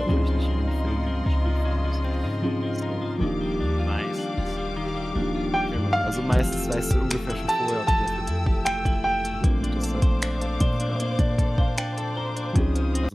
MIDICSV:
0, 0, Header, 1, 7, 480
1, 0, Start_track
1, 0, Key_signature, -1, "major"
1, 0, Tempo, 779221
1, 55, Time_signature, 4, 2, 24, 8
1, 8063, End_track
2, 0, Start_track
2, 0, Title_t, "Grand piano"
2, 0, Program_c, 0, 0
2, 3410, Note_on_c, 0, 79, 81
2, 3465, Note_off_c, 0, 79, 0
2, 3651, Note_on_c, 0, 77, 100
2, 4588, Note_off_c, 0, 77, 0
2, 4610, Note_on_c, 0, 81, 97
2, 4840, Note_off_c, 0, 81, 0
2, 4849, Note_on_c, 0, 81, 97
2, 5329, Note_on_c, 0, 79, 86
2, 5346, Note_off_c, 0, 81, 0
2, 5560, Note_off_c, 0, 79, 0
2, 5569, Note_on_c, 0, 79, 86
2, 7467, Note_off_c, 0, 79, 0
2, 8063, End_track
3, 0, Start_track
3, 0, Title_t, "String section"
3, 0, Program_c, 1, 48
3, 0, Note_on_c, 1, 84, 80
3, 55, Note_on_c, 1, 65, 70
3, 55, Note_on_c, 1, 75, 63
3, 1950, Note_off_c, 1, 84, 0
3, 1955, Note_off_c, 1, 65, 0
3, 1955, Note_off_c, 1, 75, 0
3, 1976, Note_on_c, 1, 86, 76
3, 1977, Note_on_c, 1, 67, 75
3, 1978, Note_on_c, 1, 77, 66
3, 3876, Note_off_c, 1, 86, 0
3, 3877, Note_off_c, 1, 67, 0
3, 3877, Note_off_c, 1, 77, 0
3, 3897, Note_on_c, 1, 69, 68
3, 3897, Note_on_c, 1, 79, 68
3, 3897, Note_on_c, 1, 88, 81
3, 5796, Note_off_c, 1, 69, 0
3, 5796, Note_off_c, 1, 88, 0
3, 5797, Note_off_c, 1, 79, 0
3, 5814, Note_on_c, 1, 86, 79
3, 5815, Note_on_c, 1, 72, 75
3, 5816, Note_on_c, 1, 77, 67
3, 7715, Note_off_c, 1, 86, 0
3, 7716, Note_off_c, 1, 77, 0
3, 7735, Note_on_c, 1, 77, 68
3, 7735, Note_on_c, 1, 87, 82
3, 8063, Note_off_c, 1, 72, 0
3, 8063, Note_off_c, 1, 77, 0
3, 8063, Note_off_c, 1, 87, 0
3, 8063, End_track
4, 0, Start_track
4, 0, Title_t, "Clean electric guitar"
4, 0, Program_c, 2, 27
4, 0, Note_on_c, 2, 58, 76
4, 0, Note_on_c, 2, 62, 59
4, 0, Note_on_c, 2, 69, 58
4, 0, Note_on_c, 2, 72, 65
4, 56, Note_on_c, 2, 49, 87
4, 103, Note_off_c, 2, 58, 0
4, 103, Note_off_c, 2, 69, 0
4, 104, Note_off_c, 2, 62, 0
4, 176, Note_on_c, 2, 53, 55
4, 297, Note_on_c, 2, 60, 59
4, 417, Note_on_c, 2, 63, 68
4, 533, Note_off_c, 2, 53, 0
4, 536, Note_on_c, 2, 53, 65
4, 649, Note_off_c, 2, 60, 0
4, 656, Note_on_c, 2, 60, 58
4, 774, Note_off_c, 2, 63, 0
4, 776, Note_on_c, 2, 63, 68
4, 894, Note_off_c, 2, 53, 0
4, 897, Note_on_c, 2, 53, 55
4, 1010, Note_off_c, 2, 49, 0
4, 1018, Note_on_c, 2, 49, 77
4, 1036, Note_off_c, 2, 72, 0
4, 1135, Note_off_c, 2, 53, 0
4, 1137, Note_on_c, 2, 53, 57
4, 1250, Note_off_c, 2, 60, 0
4, 1258, Note_on_c, 2, 60, 57
4, 1375, Note_off_c, 2, 63, 0
4, 1378, Note_on_c, 2, 63, 63
4, 1495, Note_off_c, 2, 53, 0
4, 1497, Note_on_c, 2, 53, 71
4, 1610, Note_off_c, 2, 60, 0
4, 1618, Note_on_c, 2, 60, 56
4, 1735, Note_off_c, 2, 63, 0
4, 1738, Note_on_c, 2, 63, 65
4, 1855, Note_off_c, 2, 53, 0
4, 1858, Note_on_c, 2, 53, 58
4, 1976, Note_off_c, 2, 49, 0
4, 1978, Note_on_c, 2, 51, 78
4, 2024, Note_off_c, 2, 60, 0
4, 2096, Note_off_c, 2, 53, 0
4, 2099, Note_on_c, 2, 55, 55
4, 2219, Note_on_c, 2, 62, 60
4, 2237, Note_off_c, 2, 63, 0
4, 2339, Note_on_c, 2, 65, 68
4, 2455, Note_off_c, 2, 55, 0
4, 2458, Note_on_c, 2, 55, 62
4, 2570, Note_off_c, 2, 62, 0
4, 2577, Note_on_c, 2, 62, 57
4, 2694, Note_off_c, 2, 65, 0
4, 2697, Note_on_c, 2, 65, 65
4, 2815, Note_off_c, 2, 55, 0
4, 2817, Note_on_c, 2, 55, 57
4, 2929, Note_off_c, 2, 51, 0
4, 2936, Note_on_c, 2, 51, 77
4, 3053, Note_off_c, 2, 55, 0
4, 3055, Note_on_c, 2, 55, 61
4, 3169, Note_off_c, 2, 62, 0
4, 3176, Note_on_c, 2, 62, 55
4, 3293, Note_off_c, 2, 65, 0
4, 3296, Note_on_c, 2, 65, 58
4, 3413, Note_off_c, 2, 55, 0
4, 3415, Note_on_c, 2, 55, 69
4, 3528, Note_off_c, 2, 62, 0
4, 3535, Note_on_c, 2, 62, 56
4, 3653, Note_off_c, 2, 65, 0
4, 3656, Note_on_c, 2, 65, 66
4, 3772, Note_off_c, 2, 55, 0
4, 3775, Note_on_c, 2, 55, 58
4, 3892, Note_off_c, 2, 51, 0
4, 3894, Note_on_c, 2, 53, 78
4, 3943, Note_off_c, 2, 62, 0
4, 4013, Note_off_c, 2, 55, 0
4, 4015, Note_on_c, 2, 57, 55
4, 4253, Note_off_c, 2, 65, 0
4, 4255, Note_on_c, 2, 67, 66
4, 4372, Note_off_c, 2, 57, 0
4, 4375, Note_on_c, 2, 57, 64
4, 4495, Note_on_c, 2, 64, 58
4, 4608, Note_off_c, 2, 67, 0
4, 4615, Note_on_c, 2, 67, 66
4, 4733, Note_off_c, 2, 57, 0
4, 4735, Note_on_c, 2, 57, 58
4, 4852, Note_off_c, 2, 53, 0
4, 4855, Note_on_c, 2, 53, 76
4, 4973, Note_off_c, 2, 57, 0
4, 4976, Note_on_c, 2, 57, 60
4, 5087, Note_off_c, 2, 64, 0
4, 5095, Note_on_c, 2, 64, 54
4, 5207, Note_off_c, 2, 67, 0
4, 5215, Note_on_c, 2, 67, 63
4, 5332, Note_off_c, 2, 57, 0
4, 5334, Note_on_c, 2, 57, 72
4, 5447, Note_off_c, 2, 64, 0
4, 5455, Note_on_c, 2, 64, 59
4, 5568, Note_off_c, 2, 67, 0
4, 5575, Note_on_c, 2, 67, 63
4, 5693, Note_off_c, 2, 57, 0
4, 5695, Note_on_c, 2, 57, 60
4, 5812, Note_off_c, 2, 57, 0
4, 5814, Note_on_c, 2, 58, 82
4, 5863, Note_off_c, 2, 64, 0
4, 5863, Note_off_c, 2, 67, 0
4, 5935, Note_on_c, 2, 62, 57
4, 6055, Note_on_c, 2, 69, 61
4, 6175, Note_on_c, 2, 72, 70
4, 6289, Note_off_c, 2, 62, 0
4, 6296, Note_on_c, 2, 62, 67
4, 6408, Note_off_c, 2, 69, 0
4, 6415, Note_on_c, 2, 69, 56
4, 6533, Note_off_c, 2, 72, 0
4, 6535, Note_on_c, 2, 72, 67
4, 6647, Note_off_c, 2, 62, 0
4, 6655, Note_on_c, 2, 62, 57
4, 6768, Note_off_c, 2, 58, 0
4, 6775, Note_on_c, 2, 58, 77
4, 6889, Note_off_c, 2, 62, 0
4, 6896, Note_on_c, 2, 62, 57
4, 7009, Note_off_c, 2, 69, 0
4, 7011, Note_off_c, 2, 53, 0
4, 7016, Note_on_c, 2, 69, 56
4, 7133, Note_off_c, 2, 72, 0
4, 7136, Note_on_c, 2, 72, 64
4, 7247, Note_off_c, 2, 62, 0
4, 7255, Note_on_c, 2, 62, 73
4, 7368, Note_off_c, 2, 69, 0
4, 7376, Note_on_c, 2, 69, 61
4, 7494, Note_off_c, 2, 72, 0
4, 7496, Note_on_c, 2, 72, 66
4, 7608, Note_off_c, 2, 62, 0
4, 7615, Note_on_c, 2, 62, 58
4, 7736, Note_on_c, 2, 49, 81
4, 7783, Note_off_c, 2, 58, 0
4, 7783, Note_off_c, 2, 62, 0
4, 7783, Note_off_c, 2, 69, 0
4, 7856, Note_on_c, 2, 53, 52
4, 7975, Note_on_c, 2, 60, 58
4, 8063, Note_off_c, 2, 49, 0
4, 8063, Note_off_c, 2, 53, 0
4, 8063, Note_off_c, 2, 60, 0
4, 8063, Note_off_c, 2, 72, 0
4, 8063, End_track
5, 0, Start_track
5, 0, Title_t, "Felt piano"
5, 0, Program_c, 3, 0
5, 0, Control_c, 3, 64, 127
5, 0, Note_on_c, 3, 74, 68
5, 0, Note_on_c, 3, 77, 69
5, 0, Note_on_c, 3, 81, 63
5, 35, Note_on_c, 3, 53, 73
5, 45, Note_on_c, 3, 60, 70
5, 56, Note_on_c, 3, 61, 68
5, 62, Note_off_c, 3, 81, 0
5, 62, Control_c, 3, 64, 0
5, 65, Note_off_c, 3, 77, 0
5, 67, Note_on_c, 3, 63, 69
5, 78, Note_on_c, 3, 68, 82
5, 160, Control_c, 3, 64, 127
5, 163, Note_off_c, 3, 74, 0
5, 1460, Note_off_c, 3, 53, 0
5, 1465, Note_off_c, 3, 60, 0
5, 1471, Note_off_c, 3, 61, 0
5, 1476, Note_off_c, 3, 63, 0
5, 1482, Note_off_c, 3, 68, 0
5, 1487, Note_on_c, 3, 53, 56
5, 1493, Note_on_c, 3, 60, 51
5, 1498, Note_on_c, 3, 61, 52
5, 1503, Note_on_c, 3, 63, 51
5, 1509, Note_on_c, 3, 68, 60
5, 1947, Note_off_c, 3, 53, 0
5, 1956, Note_on_c, 3, 53, 78
5, 1967, Note_on_c, 3, 58, 70
5, 1974, Note_off_c, 3, 60, 0
5, 1976, Note_off_c, 3, 61, 0
5, 1978, Note_on_c, 3, 62, 67
5, 1979, Note_off_c, 3, 63, 0
5, 1982, Note_off_c, 3, 68, 0
5, 1984, Control_c, 3, 64, 0
5, 1989, Note_on_c, 3, 63, 66
5, 1999, Note_on_c, 3, 67, 76
5, 2110, Control_c, 3, 64, 127
5, 3141, Note_off_c, 3, 53, 0
5, 3147, Note_off_c, 3, 58, 0
5, 3152, Note_off_c, 3, 62, 0
5, 3158, Note_off_c, 3, 63, 0
5, 3163, Note_off_c, 3, 67, 0
5, 3165, Note_on_c, 3, 53, 54
5, 3171, Note_on_c, 3, 58, 50
5, 3176, Note_on_c, 3, 62, 52
5, 3182, Note_on_c, 3, 63, 49
5, 3187, Note_on_c, 3, 65, 60
5, 3867, Note_off_c, 3, 53, 0
5, 3876, Note_on_c, 3, 53, 62
5, 3887, Note_on_c, 3, 57, 56
5, 3893, Note_off_c, 3, 58, 0
5, 3895, Note_off_c, 3, 62, 0
5, 3898, Note_off_c, 3, 63, 0
5, 3898, Note_on_c, 3, 60, 56
5, 3901, Note_off_c, 3, 65, 0
5, 3901, Control_c, 3, 64, 0
5, 3909, Note_on_c, 3, 52, 57
5, 3919, Note_on_c, 3, 67, 69
5, 4026, Control_c, 3, 64, 127
5, 5781, Note_off_c, 3, 53, 0
5, 5786, Note_off_c, 3, 57, 0
5, 5791, Note_off_c, 3, 60, 0
5, 5795, Note_on_c, 3, 53, 62
5, 5797, Note_off_c, 3, 52, 0
5, 5802, Note_off_c, 3, 67, 0
5, 5806, Note_on_c, 3, 58, 60
5, 5816, Note_on_c, 3, 60, 55
5, 5822, Control_c, 3, 64, 0
5, 5826, Note_on_c, 3, 62, 56
5, 5837, Note_on_c, 3, 57, 68
5, 5945, Control_c, 3, 64, 127
5, 6537, Note_on_c, 3, 74, 68
5, 6759, Note_off_c, 3, 74, 0
5, 6777, Note_on_c, 3, 72, 68
5, 6887, Note_off_c, 3, 72, 0
5, 6896, Note_on_c, 3, 74, 70
5, 7119, Note_off_c, 3, 74, 0
5, 7136, Note_on_c, 3, 77, 65
5, 7247, Note_off_c, 3, 77, 0
5, 7256, Note_on_c, 3, 79, 70
5, 7367, Note_off_c, 3, 79, 0
5, 7376, Note_on_c, 3, 81, 67
5, 7487, Note_off_c, 3, 81, 0
5, 7497, Note_on_c, 3, 82, 69
5, 7700, Note_off_c, 3, 53, 0
5, 7705, Note_off_c, 3, 58, 0
5, 7711, Note_off_c, 3, 60, 0
5, 7715, Note_on_c, 3, 53, 79
5, 7716, Note_off_c, 3, 62, 0
5, 7719, Note_off_c, 3, 82, 0
5, 7721, Note_off_c, 3, 57, 0
5, 7725, Note_on_c, 3, 60, 69
5, 7736, Note_on_c, 3, 61, 68
5, 7743, Control_c, 3, 64, 0
5, 7746, Note_on_c, 3, 63, 67
5, 7758, Note_on_c, 3, 68, 83
5, 7845, Control_c, 3, 64, 127
5, 8063, Note_off_c, 3, 53, 0
5, 8063, Note_off_c, 3, 60, 0
5, 8063, Note_off_c, 3, 61, 0
5, 8063, Note_off_c, 3, 63, 0
5, 8063, Note_off_c, 3, 68, 0
5, 8063, End_track
6, 0, Start_track
6, 0, Title_t, "808-style bass"
6, 0, Program_c, 4, 38
6, 55, Note_on_c, 4, 37, 108
6, 750, Note_off_c, 4, 37, 0
6, 776, Note_on_c, 4, 37, 107
6, 1376, Note_on_c, 4, 44, 94
6, 1385, Note_off_c, 4, 37, 0
6, 1951, Note_off_c, 4, 44, 0
6, 1976, Note_on_c, 4, 27, 101
6, 2217, Note_on_c, 4, 39, 94
6, 2226, Note_off_c, 4, 27, 0
6, 2444, Note_off_c, 4, 39, 0
6, 2696, Note_on_c, 4, 27, 102
6, 3156, Note_off_c, 4, 27, 0
6, 3176, Note_on_c, 4, 27, 102
6, 3536, Note_on_c, 4, 43, 93
6, 3546, Note_off_c, 4, 27, 0
6, 3716, Note_on_c, 4, 27, 90
6, 3725, Note_off_c, 4, 43, 0
6, 3886, Note_off_c, 4, 27, 0
6, 3895, Note_on_c, 4, 29, 96
6, 4135, Note_on_c, 4, 28, 98
6, 4144, Note_off_c, 4, 29, 0
6, 4249, Note_off_c, 4, 28, 0
6, 4255, Note_on_c, 4, 29, 102
6, 4600, Note_off_c, 4, 29, 0
6, 4856, Note_on_c, 4, 29, 104
6, 5095, Note_on_c, 4, 41, 97
6, 5104, Note_off_c, 4, 29, 0
6, 5209, Note_off_c, 4, 41, 0
6, 5214, Note_on_c, 4, 29, 101
6, 5445, Note_off_c, 4, 29, 0
6, 5454, Note_on_c, 4, 29, 98
6, 5800, Note_off_c, 4, 29, 0
6, 5814, Note_on_c, 4, 34, 102
6, 6160, Note_off_c, 4, 34, 0
6, 6174, Note_on_c, 4, 34, 98
6, 6520, Note_off_c, 4, 34, 0
6, 6534, Note_on_c, 4, 46, 103
6, 6880, Note_off_c, 4, 46, 0
6, 6893, Note_on_c, 4, 46, 105
6, 7709, Note_off_c, 4, 46, 0
6, 7735, Note_on_c, 4, 37, 103
6, 8063, Note_off_c, 4, 37, 0
6, 8063, End_track
7, 0, Start_track
7, 0, Title_t, "Drums"
7, 3895, Note_on_c, 9, 36, 95
7, 3896, Note_on_c, 9, 42, 59
7, 3957, Note_off_c, 9, 36, 0
7, 3957, Note_off_c, 9, 42, 0
7, 4019, Note_on_c, 9, 42, 47
7, 4081, Note_off_c, 9, 42, 0
7, 4140, Note_on_c, 9, 42, 67
7, 4201, Note_off_c, 9, 42, 0
7, 4255, Note_on_c, 9, 36, 92
7, 4255, Note_on_c, 9, 42, 57
7, 4316, Note_off_c, 9, 36, 0
7, 4316, Note_off_c, 9, 42, 0
7, 4377, Note_on_c, 9, 42, 79
7, 4380, Note_on_c, 9, 26, 111
7, 4438, Note_off_c, 9, 42, 0
7, 4442, Note_off_c, 9, 26, 0
7, 4496, Note_on_c, 9, 42, 44
7, 4558, Note_off_c, 9, 42, 0
7, 4613, Note_on_c, 9, 42, 68
7, 4675, Note_off_c, 9, 42, 0
7, 4733, Note_on_c, 9, 42, 46
7, 4794, Note_off_c, 9, 42, 0
7, 4856, Note_on_c, 9, 36, 89
7, 4856, Note_on_c, 9, 42, 65
7, 4917, Note_off_c, 9, 36, 0
7, 4918, Note_off_c, 9, 42, 0
7, 4974, Note_on_c, 9, 42, 46
7, 5036, Note_off_c, 9, 42, 0
7, 5097, Note_on_c, 9, 42, 59
7, 5158, Note_off_c, 9, 42, 0
7, 5214, Note_on_c, 9, 36, 90
7, 5276, Note_off_c, 9, 36, 0
7, 5334, Note_on_c, 9, 42, 75
7, 5338, Note_on_c, 9, 26, 113
7, 5396, Note_off_c, 9, 42, 0
7, 5400, Note_off_c, 9, 26, 0
7, 5454, Note_on_c, 9, 36, 88
7, 5457, Note_on_c, 9, 42, 44
7, 5516, Note_off_c, 9, 36, 0
7, 5519, Note_off_c, 9, 42, 0
7, 5698, Note_on_c, 9, 42, 49
7, 5759, Note_off_c, 9, 42, 0
7, 5814, Note_on_c, 9, 36, 95
7, 5815, Note_on_c, 9, 42, 63
7, 5876, Note_off_c, 9, 36, 0
7, 5876, Note_off_c, 9, 42, 0
7, 5938, Note_on_c, 9, 42, 46
7, 5999, Note_off_c, 9, 42, 0
7, 6059, Note_on_c, 9, 42, 69
7, 6120, Note_off_c, 9, 42, 0
7, 6173, Note_on_c, 9, 42, 56
7, 6174, Note_on_c, 9, 36, 90
7, 6235, Note_off_c, 9, 42, 0
7, 6236, Note_off_c, 9, 36, 0
7, 6295, Note_on_c, 9, 42, 78
7, 6299, Note_on_c, 9, 26, 116
7, 6357, Note_off_c, 9, 42, 0
7, 6361, Note_off_c, 9, 26, 0
7, 6415, Note_on_c, 9, 42, 42
7, 6477, Note_off_c, 9, 42, 0
7, 6532, Note_on_c, 9, 42, 68
7, 6534, Note_on_c, 9, 36, 102
7, 6594, Note_off_c, 9, 42, 0
7, 6596, Note_off_c, 9, 36, 0
7, 6652, Note_on_c, 9, 42, 46
7, 6713, Note_off_c, 9, 42, 0
7, 6776, Note_on_c, 9, 42, 65
7, 6838, Note_off_c, 9, 42, 0
7, 6893, Note_on_c, 9, 36, 86
7, 6893, Note_on_c, 9, 42, 46
7, 6955, Note_off_c, 9, 36, 0
7, 6955, Note_off_c, 9, 42, 0
7, 7014, Note_on_c, 9, 36, 88
7, 7016, Note_on_c, 9, 42, 59
7, 7076, Note_off_c, 9, 36, 0
7, 7078, Note_off_c, 9, 42, 0
7, 7134, Note_on_c, 9, 36, 85
7, 7196, Note_off_c, 9, 36, 0
7, 7255, Note_on_c, 9, 42, 72
7, 7259, Note_on_c, 9, 26, 113
7, 7317, Note_off_c, 9, 42, 0
7, 7321, Note_off_c, 9, 26, 0
7, 7378, Note_on_c, 9, 42, 43
7, 7440, Note_off_c, 9, 42, 0
7, 7618, Note_on_c, 9, 42, 48
7, 7680, Note_off_c, 9, 42, 0
7, 7735, Note_on_c, 9, 36, 94
7, 7735, Note_on_c, 9, 42, 62
7, 7796, Note_off_c, 9, 36, 0
7, 7797, Note_off_c, 9, 42, 0
7, 7858, Note_on_c, 9, 42, 49
7, 7919, Note_off_c, 9, 42, 0
7, 7979, Note_on_c, 9, 42, 68
7, 8040, Note_off_c, 9, 42, 0
7, 8063, End_track
0, 0, End_of_file